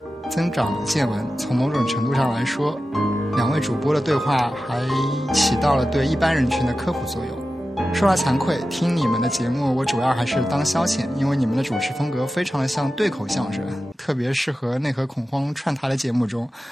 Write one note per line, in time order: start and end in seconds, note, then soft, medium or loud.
0.00 0.59 D#1 medium
0.00 0.59 D#2 medium
0.00 0.65 A#2 soft
0.00 0.65 G3 medium
0.00 0.45 A#3 medium
0.00 0.26 D#4 medium
0.00 0.05 G4 medium
0.00 0.65 A#4 medium
0.00 0.65 D#5 medium
0.00 0.24 G5 loud
0.00 0.66 G#5 medium
0.00 0.24 A#5 medium
0.05 0.37 G4 medium
0.24 0.56 D#4 medium
0.24 0.63 G5 loud
0.45 0.64 A#3 medium
0.62 1.73 G#1 medium
0.62 1.73 G#2 medium
0.62 1.00 A#5 loud
0.82 1.12 D#3 medium
0.99 1.31 G3 medium
0.99 1.76 G#5 medium
1.20 1.50 C4 medium
1.39 1.69 D#4 medium
1.57 1.77 G4 medium
1.74 2.93 A#2 medium
1.74 2.15 C#6 loud
1.96 2.28 A#3 medium
2.14 2.49 G3 medium
2.14 2.96 A#5 loud
2.36 2.68 C#4 medium
2.57 2.89 G4 medium
2.76 2.97 C#4 medium
2.92 5.27 G#1 medium
2.92 5.26 G#2 loud
2.92 3.35 C6 loud
3.16 3.48 D#3 medium
3.33 3.66 G#3 medium
3.33 4.12 D6 loud
3.55 3.86 C4 medium
3.74 4.05 G4 medium
3.93 4.25 G#4 medium
4.11 4.45 C5 medium
4.11 4.91 D#6 loud
4.33 4.64 G5 medium
4.52 4.84 C5 medium
4.71 5.03 G#4 medium
4.89 5.23 G4 medium
4.89 5.31 C6 loud
5.11 5.32 C4 medium
5.28 7.73 D#1 medium
5.28 7.73 D#2 medium
5.28 5.37 G5 loud
5.38 5.44 G#5 loud
5.42 5.71 G5 loud
5.53 5.85 D#3 medium
5.71 6.05 G3 medium
5.71 6.52 D#5 loud
5.94 6.26 C4 medium
6.13 6.45 G4 medium
6.34 6.66 C4 medium
6.51 6.86 C5 medium
6.51 6.93 G#5 loud
6.74 7.07 G4 medium
6.93 7.28 C5 medium
6.93 7.77 G5 loud
7.16 7.49 G4 medium
7.37 7.70 C4 medium
7.58 7.78 G3 medium
7.77 10.27 F1 medium
7.77 10.28 F2 medium
7.77 8.19 G#5 loud
8.00 8.32 C3 medium
8.19 8.53 G#3 medium
8.19 9.01 A#5 loud
8.42 8.74 C4 medium
8.62 8.94 F4 medium
8.83 9.15 G#4 medium
9.01 9.36 C5 medium
9.01 9.87 C6 loud
9.24 9.57 F5 medium
9.45 9.79 C5 medium
9.66 10.00 G#4 medium
9.86 10.23 F4 medium
9.86 10.31 G#5 loud
10.10 10.32 C4 medium
10.31 13.25 F#1 medium
10.31 13.25 F#2 medium
10.31 10.77 E5 loud
10.55 10.91 F#3 soft
10.76 11.14 A3 medium
10.76 11.72 D5 medium
11.01 11.38 C4 medium
11.24 11.63 D4 medium
11.49 11.89 A4 medium
11.72 12.14 C5 medium
11.72 12.75 F#5 loud
11.99 12.40 A4 medium
12.25 12.66 C5 medium
12.51 12.92 A4 medium
12.75 13.18 D4 medium
12.75 13.28 A5 medium
13.04 13.29 C4 soft
13.29 13.92 G1 medium
13.29 13.92 G2 medium
13.29 13.92 G5 medium
13.57 13.92 D#3 soft
13.84 13.92 G3 soft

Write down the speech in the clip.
增长了见闻。从某种程度上来说，两位主播的对话还起到了对一般人群的科普作用。说来惭愧，听你们的节目，我主要还是当消遣，因为你们的主持风格非常的像对口相声，特别适合内核恐慌串台的节目中，